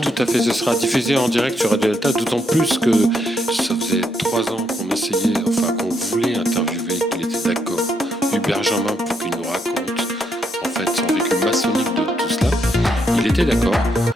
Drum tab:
CC |----------------|----------------|----------------|----------------|
HH |xxoxxooxxxoxxxox|xxoxxooxxxoxxxox|xxoxxooxxxoxxxox|xxoxxooxxxoxxxox|
CP |----------------|----------------|----------------|----------------|
SD |----------------|----------------|----------------|----------------|
BD |o---o---o---o---|o---o---o---o---|o---o---o-o-o---|o---o---o---o---|

CC |----------------|----------------|----------------|x---------------|
HH |xxoxxooxxxoxxxox|xxoxxooxxxoxxxox|xxoxxooxxxox----|xxoxxooxxxoxxxox|
CP |----------------|----------------|----------------|----x-------x---|
SD |----------------|----------------|----------------|-r-----r-r----r-|
BD |o---o---o---o---|o-o-o-o-o-o-o-o-|oooooooooooo----|o---o---o---o---|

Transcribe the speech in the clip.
Tout à fait, ce sera diffusé en direct sur Radio Delta, d'autant plus que ça faisait trois ans qu'on essayait, enfin qu'on voulait interviewer, qu'il était d'accord, Hubert Germain, pour qu'il nous raconte en fait son vécu maçonnique de tout cela. Il était d'accord.